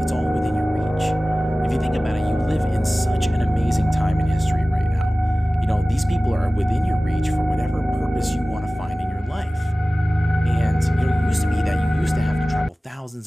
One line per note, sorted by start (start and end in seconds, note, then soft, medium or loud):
0.00 8.30 G#1 medium
0.00 8.30 D#2 medium
0.00 8.31 F#5 medium
8.31 12.69 G#1 medium
8.31 12.69 D#2 medium
8.31 12.69 D#3 medium
8.31 12.69 F#5 medium
9.03 12.69 G#4 medium
10.10 12.69 B3 medium